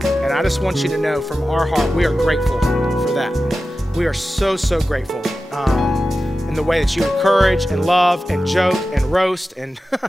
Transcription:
0.00 0.25 C#2 medium
0.00 1.71 E3 medium
0.00 1.71 G#3 medium
0.00 1.72 B3 medium
0.00 1.73 D#4 medium
0.00 1.76 F#4 medium
0.00 0.32 C#5 loud
0.00 finger snap medium
0.00 snare loud
0.00 maracas medium
0.04 closed hi-hat medium
0.29 0.75 B4 medium
0.29 maracas soft
0.45 0.69 C#2 medium
0.45 kick medium
0.45 closed hi-hat medium
0.71 0.88 C#3 medium
0.71 1.33 G#4 medium
0.71 maracas soft
0.86 closed hi-hat medium
0.86 maracas medium
1.15 muted fretless electric bass stroke soft
1.15 maracas soft
1.30 1.71 C#2 medium
1.30 2.18 A#4 loud
1.30 closed hi-hat medium
1.30 maracas soft
1.59 maracas soft
1.76 2.01 F#1 medium
1.76 2.64 A#2 medium
1.76 2.60 E3 medium
1.76 2.63 G#3 soft
1.76 2.64 C#4 medium
1.76 2.64 F#4 medium
1.76 finger snap medium
1.76 snare loud
1.76 closed hi-hat medium
1.76 maracas medium
2.01 2.17 A#1 medium
2.01 kick medium
2.01 maracas soft
2.18 2.58 F#1 medium
2.18 4.32 B4 loud
2.18 closed hi-hat medium
2.18 maracas soft
2.46 kick medium
2.46 maracas soft
2.62 3.01 B1 medium
2.62 5.63 E3 medium
2.62 5.63 A3 medium
2.62 5.64 B3 medium
2.62 5.64 C#4 medium
2.62 kick loud
2.62 closed hi-hat medium
2.62 maracas medium
2.67 5.65 F#4 medium
2.90 maracas soft
3.06 closed hi-hat medium
3.06 maracas soft
3.34 3.49 C#2 medium
3.34 maracas soft
3.51 finger snap medium
3.51 snare loud
3.51 closed hi-hat medium
3.51 maracas medium
3.78 4.16 F#1 medium
3.78 maracas soft
3.94 closed hi-hat medium
4.20 maracas medium
4.36 muted fretless electric bass stroke soft
4.36 kick medium
4.36 closed hi-hat medium
4.36 maracas medium
4.63 5.02 F#1 medium
4.63 kick medium
4.63 maracas soft
4.79 kick medium
4.79 closed hi-hat medium
4.79 maracas soft
5.08 5.24 A4 medium
5.08 maracas soft
5.23 5.50 C#5 medium
5.23 finger snap medium
5.23 snare medium
5.23 closed hi-hat medium
5.23 maracas medium
5.52 5.93 A4 medium
5.52 maracas soft
5.67 7.06 F#1 medium
5.67 9.11 E3 medium
5.67 9.11 A3 medium
5.67 9.12 B3 medium
5.67 9.12 C#4 medium
5.67 kick loud
5.67 closed hi-hat medium
5.67 maracas soft
5.72 5.77 F#4 medium
5.78 9.15 G#5 medium
5.95 maracas soft
6.11 closed hi-hat medium
6.11 maracas medium
6.39 maracas soft
6.55 closed hi-hat medium
6.55 maracas soft
6.82 kick medium
6.82 maracas soft
6.98 7.30 C#5 loud
6.98 finger snap medium
6.98 snare loud
6.98 closed hi-hat medium
6.98 maracas medium
7.25 7.73 B4 loud
7.25 maracas soft
7.41 7.65 F#1 medium
7.41 kick medium
7.41 closed hi-hat medium
7.67 7.83 F#2 medium
7.67 maracas soft
7.71 8.29 G#4 medium
7.83 closed hi-hat medium
7.83 maracas medium
8.11 maracas soft
8.26 8.67 F#2 medium
8.26 closed hi-hat medium
8.26 maracas soft
8.31 9.12 A4 loud
8.54 maracas soft
8.71 finger snap medium
8.71 snare loud
8.71 closed hi-hat medium
8.71 maracas medium
8.97 9.12 F#1 medium
8.97 kick medium
8.97 maracas soft

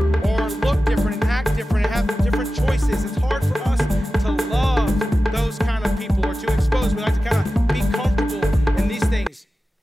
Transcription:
0.00 0.19 D2 medium
0.00 0.13 G4 medium
0.00 high conga medium
0.14 cross-stick medium
0.24 0.34 G1 loud
0.24 0.38 G3 medium
0.24 kick loud
0.24 shaker soft
0.38 0.48 D4 loud
0.38 cross-stick medium
0.49 shaker medium
0.62 0.79 A#1 medium
0.62 0.72 D3 medium
0.62 cross-stick medium
0.62 shaker soft
0.73 0.86 D3 medium
0.73 kick loud
0.73 shaker soft
0.87 0.95 G1 medium
0.87 0.97 D4 medium
0.87 cross-stick medium
0.97 1.07 G1 loud
0.97 1.05 G3 medium
0.97 high conga medium
0.97 shaker medium
1.12 shaker medium
1.22 kick loud
1.22 cross-stick medium
1.22 high conga medium
1.22 shaker soft
1.46 1.56 G1 medium
1.46 1.54 D3 medium
1.46 cross-stick medium
1.46 shaker medium
1.60 shaker medium
1.70 1.83 A#3 medium
1.70 kick loud
1.70 high conga medium
1.70 shaker soft
1.84 cross-stick medium
1.95 2.05 F1 medium
1.95 2.03 G3 medium
1.95 high conga medium
1.95 shaker medium
2.09 cross-stick medium
2.09 shaker medium
2.19 2.29 G1 medium
2.19 2.33 G3 medium
2.19 kick loud
2.19 shaker soft
2.33 2.43 D4 loud
2.33 cross-stick medium
2.45 shaker medium
2.58 2.74 A#1 medium
2.58 2.67 D3 medium
2.58 shaker medium
2.68 2.81 D3 medium
2.68 kick loud
2.68 cross-stick medium
2.68 shaker soft
2.82 2.90 G1 medium
2.82 2.92 D4 medium
2.93 3.02 G1 medium
2.93 3.00 G3 medium
2.93 cross-stick medium
2.93 high conga medium
2.93 shaker medium
3.07 shaker medium
3.17 kick loud
3.17 shaker soft
3.31 cross-stick medium
3.41 3.51 G2 medium
3.41 3.49 D3 medium
3.41 shaker medium
3.55 cross-stick medium
3.55 shaker soft
3.65 3.78 A#3 medium
3.65 kick loud
3.65 shaker soft
3.80 cross-stick medium
3.80 low conga loud
3.90 4.00 G1 medium
3.90 3.98 G3 medium
3.90 high conga medium
3.90 shaker medium
4.04 shaker medium
4.14 4.24 G1 medium
4.14 4.28 G3 medium
4.14 kick loud
4.14 cross-stick medium
4.14 shaker soft
4.28 4.38 D4 loud
4.39 cross-stick medium
4.39 shaker medium
4.53 4.69 A#1 medium
4.53 4.62 D3 medium
4.53 shaker medium
4.63 4.76 D3 medium
4.63 kick loud
4.63 shaker soft
4.77 4.85 G1 medium
4.77 4.87 D4 medium
4.77 cross-stick medium
4.87 4.98 G1 loud
4.87 4.95 G3 medium
4.87 high conga loud
4.87 shaker medium
5.01 cross-stick medium
5.01 shaker soft
5.12 kick loud
5.12 high conga medium
5.12 shaker soft
5.26 cross-stick medium
5.36 5.46 G1 medium
5.36 5.44 D3 medium
5.36 shaker medium
5.51 shaker medium
5.60 5.73 A#3 medium
5.60 kick loud
5.60 cross-stick medium
5.60 high conga medium
5.60 shaker soft
5.85 5.95 F1 loud
5.85 5.93 G3 medium
5.85 cross-stick medium
5.85 high conga medium
5.85 shaker medium
6.00 shaker medium
6.10 6.20 G1 medium
6.10 6.23 G3 medium
6.10 kick loud
6.10 shaker soft
6.23 6.33 D4 loud
6.23 cross-stick medium
6.34 shaker medium
6.48 6.64 A#1 medium
6.48 6.57 D3 medium
6.48 cross-stick medium
6.48 shaker medium
6.58 6.71 D3 medium
6.58 kick loud
6.58 shaker soft
6.72 6.80 G1 medium
6.72 6.82 D4 medium
6.72 cross-stick medium
6.82 6.93 G1 loud
6.82 6.90 G3 medium
6.82 high conga medium
6.82 shaker medium
6.98 shaker medium
7.07 kick loud
7.07 cross-stick medium
7.07 shaker soft
7.31 7.41 G2 medium
7.31 7.39 D3 medium
7.31 cross-stick medium
7.31 shaker medium
7.45 high conga medium
7.45 shaker medium
7.56 7.69 A#3 medium
7.56 kick loud
7.56 shaker soft
7.69 cross-stick medium
7.69 low conga loud
7.80 7.90 G1 medium
7.80 7.88 G3 medium
7.80 high conga medium
7.80 shaker medium
7.94 cross-stick medium
7.94 shaker soft
8.04 8.15 G1 medium
8.04 8.18 G3 medium
8.04 kick loud
8.04 shaker soft
8.18 8.29 D4 loud
8.18 cross-stick medium
8.29 shaker medium
8.42 8.59 G1 medium
8.42 8.52 D3 medium
8.42 cross-stick medium
8.42 shaker soft
8.53 8.66 D3 medium
8.53 kick loud
8.53 shaker soft
8.67 8.75 G1 medium
8.67 8.77 D4 medium
8.67 cross-stick medium
8.77 8.88 G1 loud
8.77 8.85 G3 medium
8.77 high conga medium
8.77 shaker medium
8.93 shaker medium
9.02 kick loud
9.02 cross-stick medium
9.02 high conga medium
9.02 shaker soft

